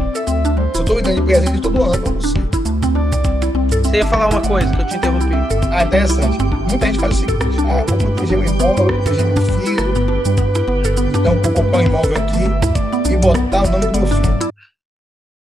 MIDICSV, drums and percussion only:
0, 0, Header, 1, 3, 480
1, 0, Start_track
1, 0, Tempo, 594059
1, 706, Time_signature, 4, 2, 24, 8
1, 11720, End_track
2, 0, Start_track
2, 0, Title_t, "Cajon"
2, 851, Note_on_c, 9, 38, 75
2, 932, Note_off_c, 9, 38, 0
2, 1326, Note_on_c, 9, 38, 51
2, 1407, Note_off_c, 9, 38, 0
2, 1563, Note_on_c, 9, 38, 56
2, 1564, Note_on_c, 9, 36, 80
2, 1644, Note_off_c, 9, 38, 0
2, 1645, Note_off_c, 9, 36, 0
2, 2282, Note_on_c, 9, 36, 74
2, 2363, Note_off_c, 9, 36, 0
2, 2524, Note_on_c, 9, 36, 80
2, 2605, Note_off_c, 9, 36, 0
2, 2763, Note_on_c, 9, 38, 76
2, 2843, Note_off_c, 9, 38, 0
2, 3245, Note_on_c, 9, 38, 49
2, 3326, Note_off_c, 9, 38, 0
2, 3482, Note_on_c, 9, 36, 83
2, 3484, Note_on_c, 9, 38, 60
2, 3562, Note_off_c, 9, 36, 0
2, 3565, Note_off_c, 9, 38, 0
2, 3723, Note_on_c, 9, 36, 85
2, 3804, Note_off_c, 9, 36, 0
2, 4686, Note_on_c, 9, 38, 72
2, 4767, Note_off_c, 9, 38, 0
2, 5169, Note_on_c, 9, 38, 59
2, 5250, Note_off_c, 9, 38, 0
2, 5412, Note_on_c, 9, 38, 57
2, 5493, Note_off_c, 9, 38, 0
2, 6372, Note_on_c, 9, 36, 86
2, 6453, Note_off_c, 9, 36, 0
2, 6608, Note_on_c, 9, 38, 70
2, 6689, Note_off_c, 9, 38, 0
2, 7089, Note_on_c, 9, 38, 58
2, 7170, Note_off_c, 9, 38, 0
2, 7319, Note_on_c, 9, 36, 78
2, 7321, Note_on_c, 9, 38, 53
2, 7400, Note_off_c, 9, 36, 0
2, 7402, Note_off_c, 9, 38, 0
2, 7570, Note_on_c, 9, 36, 89
2, 7650, Note_off_c, 9, 36, 0
2, 8527, Note_on_c, 9, 38, 78
2, 8608, Note_off_c, 9, 38, 0
2, 9000, Note_on_c, 9, 38, 62
2, 9081, Note_off_c, 9, 38, 0
2, 9244, Note_on_c, 9, 38, 63
2, 9245, Note_on_c, 9, 36, 78
2, 9325, Note_off_c, 9, 38, 0
2, 9326, Note_off_c, 9, 36, 0
2, 10199, Note_on_c, 9, 36, 87
2, 10280, Note_off_c, 9, 36, 0
2, 11720, End_track
3, 0, Start_track
3, 0, Title_t, "Drums"
3, 122, Note_on_c, 9, 82, 61
3, 203, Note_off_c, 9, 82, 0
3, 220, Note_on_c, 9, 82, 50
3, 301, Note_off_c, 9, 82, 0
3, 363, Note_on_c, 9, 82, 34
3, 444, Note_off_c, 9, 82, 0
3, 602, Note_on_c, 9, 82, 69
3, 683, Note_off_c, 9, 82, 0
3, 701, Note_on_c, 9, 82, 55
3, 703, Note_on_c, 9, 36, 111
3, 782, Note_off_c, 9, 82, 0
3, 784, Note_off_c, 9, 36, 0
3, 841, Note_on_c, 9, 82, 31
3, 922, Note_off_c, 9, 82, 0
3, 1083, Note_on_c, 9, 82, 66
3, 1164, Note_off_c, 9, 82, 0
3, 1181, Note_on_c, 9, 82, 52
3, 1262, Note_off_c, 9, 82, 0
3, 1322, Note_on_c, 9, 82, 30
3, 1403, Note_off_c, 9, 82, 0
3, 1423, Note_on_c, 9, 36, 58
3, 1504, Note_off_c, 9, 36, 0
3, 1563, Note_on_c, 9, 82, 60
3, 1643, Note_off_c, 9, 82, 0
3, 1662, Note_on_c, 9, 82, 54
3, 1663, Note_on_c, 9, 36, 53
3, 1743, Note_off_c, 9, 82, 0
3, 1744, Note_off_c, 9, 36, 0
3, 1805, Note_on_c, 9, 82, 33
3, 1886, Note_off_c, 9, 82, 0
3, 1904, Note_on_c, 9, 36, 106
3, 1984, Note_off_c, 9, 36, 0
3, 2044, Note_on_c, 9, 36, 102
3, 2044, Note_on_c, 9, 82, 67
3, 2125, Note_off_c, 9, 36, 0
3, 2125, Note_off_c, 9, 82, 0
3, 2145, Note_on_c, 9, 82, 54
3, 2225, Note_off_c, 9, 82, 0
3, 2285, Note_on_c, 9, 82, 33
3, 2366, Note_off_c, 9, 82, 0
3, 2524, Note_on_c, 9, 82, 65
3, 2605, Note_off_c, 9, 82, 0
3, 2622, Note_on_c, 9, 82, 51
3, 2623, Note_on_c, 9, 36, 105
3, 2703, Note_off_c, 9, 82, 0
3, 2704, Note_off_c, 9, 36, 0
3, 2764, Note_on_c, 9, 82, 31
3, 2845, Note_off_c, 9, 82, 0
3, 3002, Note_on_c, 9, 45, 77
3, 3004, Note_on_c, 9, 82, 66
3, 3083, Note_off_c, 9, 45, 0
3, 3085, Note_off_c, 9, 82, 0
3, 3102, Note_on_c, 9, 82, 54
3, 3183, Note_off_c, 9, 82, 0
3, 3245, Note_on_c, 9, 82, 30
3, 3325, Note_off_c, 9, 82, 0
3, 3341, Note_on_c, 9, 37, 72
3, 3344, Note_on_c, 9, 36, 61
3, 3422, Note_off_c, 9, 37, 0
3, 3425, Note_off_c, 9, 36, 0
3, 3485, Note_on_c, 9, 82, 58
3, 3566, Note_off_c, 9, 82, 0
3, 3586, Note_on_c, 9, 82, 54
3, 3667, Note_off_c, 9, 82, 0
3, 3725, Note_on_c, 9, 45, 69
3, 3727, Note_on_c, 9, 82, 30
3, 3806, Note_off_c, 9, 45, 0
3, 3808, Note_off_c, 9, 82, 0
3, 3825, Note_on_c, 9, 36, 96
3, 3905, Note_off_c, 9, 36, 0
3, 3966, Note_on_c, 9, 82, 66
3, 4047, Note_off_c, 9, 82, 0
3, 4065, Note_on_c, 9, 37, 73
3, 4066, Note_on_c, 9, 82, 52
3, 4146, Note_off_c, 9, 37, 0
3, 4147, Note_off_c, 9, 82, 0
3, 4207, Note_on_c, 9, 82, 32
3, 4288, Note_off_c, 9, 82, 0
3, 4445, Note_on_c, 9, 45, 71
3, 4447, Note_on_c, 9, 82, 63
3, 4526, Note_off_c, 9, 45, 0
3, 4528, Note_off_c, 9, 82, 0
3, 4545, Note_on_c, 9, 82, 48
3, 4546, Note_on_c, 9, 36, 99
3, 4626, Note_off_c, 9, 82, 0
3, 4627, Note_off_c, 9, 36, 0
3, 4687, Note_on_c, 9, 82, 31
3, 4768, Note_off_c, 9, 82, 0
3, 4924, Note_on_c, 9, 82, 62
3, 5005, Note_off_c, 9, 82, 0
3, 5026, Note_on_c, 9, 82, 55
3, 5106, Note_off_c, 9, 82, 0
3, 5165, Note_on_c, 9, 45, 76
3, 5167, Note_on_c, 9, 82, 28
3, 5246, Note_off_c, 9, 45, 0
3, 5248, Note_off_c, 9, 82, 0
3, 5266, Note_on_c, 9, 36, 57
3, 5347, Note_off_c, 9, 36, 0
3, 5407, Note_on_c, 9, 82, 65
3, 5488, Note_off_c, 9, 82, 0
3, 5505, Note_on_c, 9, 82, 49
3, 5506, Note_on_c, 9, 36, 55
3, 5586, Note_off_c, 9, 82, 0
3, 5587, Note_off_c, 9, 36, 0
3, 5647, Note_on_c, 9, 82, 29
3, 5728, Note_off_c, 9, 82, 0
3, 5746, Note_on_c, 9, 36, 104
3, 5827, Note_off_c, 9, 36, 0
3, 5885, Note_on_c, 9, 45, 80
3, 5887, Note_on_c, 9, 36, 104
3, 5887, Note_on_c, 9, 82, 60
3, 5966, Note_off_c, 9, 45, 0
3, 5968, Note_off_c, 9, 36, 0
3, 5968, Note_off_c, 9, 82, 0
3, 5986, Note_on_c, 9, 37, 72
3, 5987, Note_on_c, 9, 82, 51
3, 6066, Note_off_c, 9, 37, 0
3, 6068, Note_off_c, 9, 82, 0
3, 6129, Note_on_c, 9, 82, 29
3, 6210, Note_off_c, 9, 82, 0
3, 6368, Note_on_c, 9, 82, 63
3, 6448, Note_off_c, 9, 82, 0
3, 6465, Note_on_c, 9, 82, 49
3, 6467, Note_on_c, 9, 36, 100
3, 6546, Note_off_c, 9, 82, 0
3, 6547, Note_off_c, 9, 36, 0
3, 6605, Note_on_c, 9, 45, 78
3, 6607, Note_on_c, 9, 82, 30
3, 6686, Note_off_c, 9, 45, 0
3, 6688, Note_off_c, 9, 82, 0
3, 6846, Note_on_c, 9, 82, 63
3, 6926, Note_off_c, 9, 82, 0
3, 6946, Note_on_c, 9, 82, 53
3, 7026, Note_off_c, 9, 82, 0
3, 7087, Note_on_c, 9, 82, 30
3, 7168, Note_off_c, 9, 82, 0
3, 7184, Note_on_c, 9, 37, 75
3, 7185, Note_on_c, 9, 36, 59
3, 7264, Note_off_c, 9, 37, 0
3, 7266, Note_off_c, 9, 36, 0
3, 7324, Note_on_c, 9, 45, 77
3, 7325, Note_on_c, 9, 82, 61
3, 7405, Note_off_c, 9, 45, 0
3, 7406, Note_off_c, 9, 82, 0
3, 7424, Note_on_c, 9, 82, 52
3, 7504, Note_off_c, 9, 82, 0
3, 7565, Note_on_c, 9, 82, 31
3, 7645, Note_off_c, 9, 82, 0
3, 7666, Note_on_c, 9, 36, 97
3, 7746, Note_off_c, 9, 36, 0
3, 7804, Note_on_c, 9, 82, 62
3, 7884, Note_off_c, 9, 82, 0
3, 7902, Note_on_c, 9, 37, 76
3, 7904, Note_on_c, 9, 82, 52
3, 7983, Note_off_c, 9, 37, 0
3, 7985, Note_off_c, 9, 82, 0
3, 8042, Note_on_c, 9, 45, 81
3, 8043, Note_on_c, 9, 82, 31
3, 8123, Note_off_c, 9, 45, 0
3, 8124, Note_off_c, 9, 82, 0
3, 8284, Note_on_c, 9, 82, 64
3, 8365, Note_off_c, 9, 82, 0
3, 8383, Note_on_c, 9, 82, 51
3, 8385, Note_on_c, 9, 36, 105
3, 8463, Note_off_c, 9, 82, 0
3, 8465, Note_off_c, 9, 36, 0
3, 8523, Note_on_c, 9, 82, 32
3, 8603, Note_off_c, 9, 82, 0
3, 8761, Note_on_c, 9, 45, 81
3, 8762, Note_on_c, 9, 82, 64
3, 8841, Note_off_c, 9, 45, 0
3, 8843, Note_off_c, 9, 82, 0
3, 8863, Note_on_c, 9, 82, 56
3, 8944, Note_off_c, 9, 82, 0
3, 9006, Note_on_c, 9, 82, 30
3, 9087, Note_off_c, 9, 82, 0
3, 9104, Note_on_c, 9, 36, 57
3, 9185, Note_off_c, 9, 36, 0
3, 9244, Note_on_c, 9, 82, 65
3, 9325, Note_off_c, 9, 82, 0
3, 9342, Note_on_c, 9, 82, 54
3, 9344, Note_on_c, 9, 36, 55
3, 9422, Note_off_c, 9, 82, 0
3, 9425, Note_off_c, 9, 36, 0
3, 9483, Note_on_c, 9, 45, 80
3, 9485, Note_on_c, 9, 82, 32
3, 9564, Note_off_c, 9, 45, 0
3, 9566, Note_off_c, 9, 82, 0
3, 9585, Note_on_c, 9, 36, 104
3, 9665, Note_off_c, 9, 36, 0
3, 9725, Note_on_c, 9, 36, 105
3, 9726, Note_on_c, 9, 82, 66
3, 9806, Note_off_c, 9, 36, 0
3, 9807, Note_off_c, 9, 82, 0
3, 9822, Note_on_c, 9, 37, 71
3, 9823, Note_on_c, 9, 82, 53
3, 9902, Note_off_c, 9, 37, 0
3, 9904, Note_off_c, 9, 82, 0
3, 9965, Note_on_c, 9, 82, 32
3, 10046, Note_off_c, 9, 82, 0
3, 10204, Note_on_c, 9, 45, 80
3, 10206, Note_on_c, 9, 82, 59
3, 10285, Note_off_c, 9, 45, 0
3, 10286, Note_off_c, 9, 82, 0
3, 10305, Note_on_c, 9, 36, 122
3, 10305, Note_on_c, 9, 42, 47
3, 10307, Note_on_c, 9, 82, 43
3, 10386, Note_off_c, 9, 36, 0
3, 10386, Note_off_c, 9, 42, 0
3, 10388, Note_off_c, 9, 82, 0
3, 10447, Note_on_c, 9, 82, 21
3, 10528, Note_off_c, 9, 82, 0
3, 10544, Note_on_c, 9, 82, 83
3, 10625, Note_off_c, 9, 82, 0
3, 10686, Note_on_c, 9, 42, 60
3, 10686, Note_on_c, 9, 45, 83
3, 10688, Note_on_c, 9, 82, 36
3, 10767, Note_off_c, 9, 42, 0
3, 10767, Note_off_c, 9, 45, 0
3, 10769, Note_off_c, 9, 82, 0
3, 10787, Note_on_c, 9, 37, 90
3, 10787, Note_on_c, 9, 42, 49
3, 10789, Note_on_c, 9, 82, 46
3, 10868, Note_off_c, 9, 37, 0
3, 10868, Note_off_c, 9, 42, 0
3, 10870, Note_off_c, 9, 82, 0
3, 10927, Note_on_c, 9, 82, 21
3, 11008, Note_off_c, 9, 82, 0
3, 11026, Note_on_c, 9, 36, 62
3, 11028, Note_on_c, 9, 82, 84
3, 11107, Note_off_c, 9, 36, 0
3, 11109, Note_off_c, 9, 82, 0
3, 11169, Note_on_c, 9, 42, 58
3, 11170, Note_on_c, 9, 82, 34
3, 11249, Note_off_c, 9, 42, 0
3, 11251, Note_off_c, 9, 82, 0
3, 11266, Note_on_c, 9, 42, 45
3, 11267, Note_on_c, 9, 82, 45
3, 11347, Note_off_c, 9, 42, 0
3, 11348, Note_off_c, 9, 82, 0
3, 11405, Note_on_c, 9, 45, 73
3, 11406, Note_on_c, 9, 82, 23
3, 11486, Note_off_c, 9, 45, 0
3, 11487, Note_off_c, 9, 82, 0
3, 11506, Note_on_c, 9, 36, 110
3, 11507, Note_on_c, 9, 82, 73
3, 11586, Note_off_c, 9, 36, 0
3, 11588, Note_off_c, 9, 82, 0
3, 11645, Note_on_c, 9, 42, 62
3, 11647, Note_on_c, 9, 82, 34
3, 11720, Note_off_c, 9, 42, 0
3, 11720, Note_off_c, 9, 82, 0
3, 11720, End_track
0, 0, End_of_file